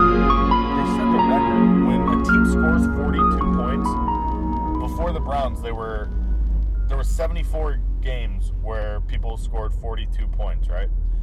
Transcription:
Already playing: ambient pad F#3 A#3 C#4 F4 G#4, synth bell D#6
0.30 synth bell C#6
0.51 synth bell B5
1.19 synth bell A#5
2.08 synth bell C#6
2.29 ambient pad F#3 B3 D#4, synth bell F6
3.19 synth bell D#6
3.41 synth bell C#6
3.85 synth bell B5
4.08 synth bell A#5
4.75 synth bell B5
5.86 ambient pad A#3 C#4 F4 G#4, synth bell F#6
6.75 synth bell F6
6.97 synth bell D#6
7.41 synth bell C#6
7.62 synth bell B5
8.30 synth bell A#5
9.19 synth bell C#6

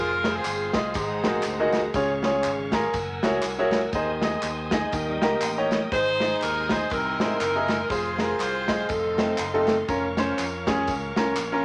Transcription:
Already playing: fingered electric bass F1, grand piano F4 G#4 C5, saxophone section F4 A#4, tonewheel organ G#4 C5 F5 C6
0.24 grand piano F4 G#4 C5, snare, ride, tambourine
0.36 saxophone section C4 F4 G#4
0.45 fingered electric bass G1, clap, ride, tambourine
0.73 fingered electric bass C2, grand piano F4 G#4 D#5, saxophone section G#4, kick, snare, ride, tambourine
0.94 fingered electric bass G#1, grand piano G#2, saxophone section C4 D#4 G#4, tonewheel organ G#4 F#5 A#5, kick, ride, tambourine
1.24 fingered electric bass A#1, grand piano A#3 D#4 F#4 G#4 C5, snare, ride, tambourine
1.43 fingered electric bass D2, clap, ride, tambourine
1.59 grand piano A#3 D#4 F#4 G#4 D#5
1.72 snare, ride, tambourine
1.93 fingered electric bass C#2, grand piano C#3 F4 G#4 C#5, tonewheel organ C#5 F5 C#6, kick, ride, tambourine
2.23 grand piano F4 G#4 C#5, snare, ride, tambourine
2.43 fingered electric bass G#1, clap, ride, tambourine
2.72 grand piano F4 G#4 A#4, kick, snare, ride, tambourine
2.93 fingered electric bass F#1, tonewheel organ A#4 F#5 G#5 E6, kick, ride, tambourine
3.23 fingered electric bass C#2, grand piano A#3 E4 F#4 G#4 C#5, snare, ride, tambourine
3.42 fingered electric bass C2, clap, ride, tambourine
3.59 grand piano A#3 E4 F#4 G#4 C#5
3.71 snare, ride, tambourine
3.92 fingered electric bass D#2, grand piano D#3 D#4 G#4 C5, tonewheel organ C5 D#5 D#6, kick, ride, tambourine
4.22 grand piano D#4 G#4 D#5, snare, ride, tambourine
4.42 fingered electric bass D#2, clap, ride, tambourine
4.71 grand piano D#4 G#4 D#5, kick, snare, ride, tambourine
4.91 fingered electric bass D#2, grand piano D#3, tonewheel organ A#4 G5 D#6, kick, ride, tambourine
5.08 clean electric guitar G3 D#4
5.21 fingered electric bass C#2, grand piano D#4 G4 A#4, clean electric guitar F4, snare, ride, tambourine
5.32 clean electric guitar A#3 G4
5.41 fingered electric bass A1, clap, ride, tambourine
5.58 grand piano D#4 G4 C#5
5.71 snare, ride, tambourine
5.92 fingered electric bass G#1, grand piano G#2 D#4 G#4 C5, saxophone section D#4 G#4 C5, tonewheel organ C5 G#5, kick, ride, tambourine
6.20 grand piano D#4 G#4 D#5, snare, ride, tambourine
6.41 fingered electric bass D#2, saxophone section A#4, clap, ride, tambourine
6.69 grand piano D#4 G#4 C5, saxophone section C5, kick, snare, ride, tambourine
6.90 fingered electric bass C2, grand piano C3, saxophone section D#4 E4 A#4, tonewheel organ A#4 D#5 C6, kick, ride, tambourine
7.19 fingered electric bass G#2, grand piano A#3 D#4 E4 G#4 C5, snare, ride, tambourine
7.40 fingered electric bass F#1, saxophone section D#4 E4 A#4, clap, ride, tambourine
7.56 grand piano A#3 D#4 E4 G#4 A#4
7.68 snare, ride, tambourine
7.89 fingered electric bass F1, saxophone section C4 F4 G#4, grand piano F4 G#4 C5, tonewheel organ G#4 C5 F5 C6, kick, ride, tambourine
8.18 grand piano F4 G#4 A#4, snare, ride, tambourine
8.39 fingered electric bass C2, saxophone section F4 G#4 C5, clap, ride, tambourine
8.68 grand piano F4 G#4 D#5, kick, snare, ride, tambourine
8.89 fingered electric bass F1, saxophone section C4 D#4 A4, tonewheel organ A4 D#5, kick, ride, tambourine
9.18 grand piano A3 C4 D#4 F4 C5, snare, ride, tambourine
9.38 fingered electric bass F#1, clap, ride, tambourine
9.54 grand piano A3 C4 D#4 F4 A4
9.67 snare, ride, tambourine
9.88 fingered electric bass F1, grand piano C#4 F4 A#4, tonewheel organ A#4 C#5 F5 C#6, kick, ride, tambourine
10.17 grand piano C#4 F4 C5, snare, ride, tambourine
10.38 fingered electric bass F2, clap, ride, tambourine
10.67 grand piano C#4 F4 G#4, kick, snare, ride, tambourine
10.87 fingered electric bass C#2, kick, ride, tambourine
11.16 fingered electric bass C2, grand piano C#4 F4 A#4, snare, ride, tambourine
11.36 fingered electric bass A#1, clap, ride, tambourine
11.52 grand piano C#4 F4 A#4

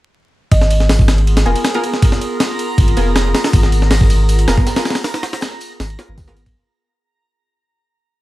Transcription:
0.52 sub bass G#1, ambient pad B3 F4 G#4 A#4, synth pluck D#5, synth texture A#5, kick, ride
0.61 snare
0.70 ride
0.80 snare
0.89 snare, open hi-hat
0.99 kick
1.08 snare, ride
1.18 ride
1.27 ride
1.37 snare, ride
1.46 sub bass F1, synth stab B3 F4 G#4 A#4, synth pluck G#5, ride
1.56 ride
1.65 snare, ride
1.74 synth stab B3 F4 G#4 A#4, ride
1.84 ride
1.94 snare
2.02 kick, ride
2.12 snare
2.21 ride
2.40 snare, ride
2.59 ride
2.78 sub bass G#1, kick, ride
2.88 ride
2.97 sub bass F1, synth stab B3 F4 G#4 A#4, ride
3.16 snare, ride
3.35 snare, open hi-hat
3.44 snare, open hi-hat
3.53 sub bass G#1, kick, ride, tambourine
3.63 snare
3.72 ride, tambourine
3.82 snare
3.90 snare, open hi-hat
4.01 kick, snare
4.10 ride, tambourine
4.29 ride, tambourine
4.38 closed hi-hat, ride
4.48 sub bass F1, synth stab B3 F4 G#4 A#4, snare, open hi-hat, tambourine
4.58 kick
4.67 snare, ride, tambourine
4.76 synth stab B3 F4 G#4 A#4, snare, open hi-hat
4.85 snare, open hi-hat, tambourine
4.90 snare, open hi-hat
4.95 snare, open hi-hat
5.04 snare, open hi-hat, tambourine
5.14 snare, open hi-hat
5.23 snare, open hi-hat, tambourine
5.33 snare, closed hi-hat, open hi-hat
5.41 snare, ride, tambourine
5.61 ride, tambourine
5.80 sub bass G#1, snare, open hi-hat, tambourine
5.90 ride
5.99 synth stab B3 F4 G#4 A#4, snare, open hi-hat, tambourine
6.09 sub bass G#1
6.18 kick, snare, ride, tambourine
6.27 synth stab B3 F4 G#4 A#4, snare, closed hi-hat
6.37 ride, tambourine
6.46 sub bass A#1, kick, ride

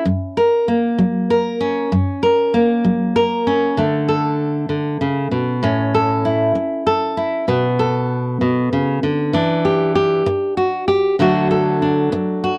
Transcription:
Already playing: nylon-string guitar C#4
0.05 nylon-string guitar F#2
0.37 nylon-string guitar A#4
0.68 nylon-string guitar A#3
0.98 nylon-string guitar F#3
1.30 nylon-string guitar A#4
1.61 nylon-string guitar C#4
1.92 nylon-string guitar F#2
2.23 nylon-string guitar A#4
2.54 nylon-string guitar A#3
2.85 nylon-string guitar F#3
3.16 nylon-string guitar A#4
3.47 nylon-string guitar C#4
3.77 nylon-string guitar D3 A3
4.08 nylon-string guitar A4
4.69 nylon-string guitar D3
5.01 nylon-string guitar C#3
5.31 nylon-string guitar B2
5.63 nylon-string guitar A2 C#4
5.95 nylon-string guitar A4
6.25 nylon-string guitar E4
6.55 muted nylon-string guitar stroke
6.87 nylon-string guitar A4
7.17 nylon-string guitar E4
7.48 nylon-string guitar B2 B3
7.79 nylon-string guitar A4
8.41 nylon-string guitar B2
8.73 nylon-string guitar C#3
9.03 nylon-string guitar D3
9.33 nylon-string guitar E3 D4
9.65 nylon-string guitar G4
9.95 nylon-string guitar G4
10.26 muted nylon-string guitar stroke
10.57 nylon-string guitar F#4
10.88 nylon-string guitar G4
11.19 nylon-string guitar D3 F#3 A3 D4 F#4
11.51 nylon-string guitar A4
11.82 nylon-string guitar D4
12.12 muted nylon-string guitar stroke
12.44 nylon-string guitar F#4

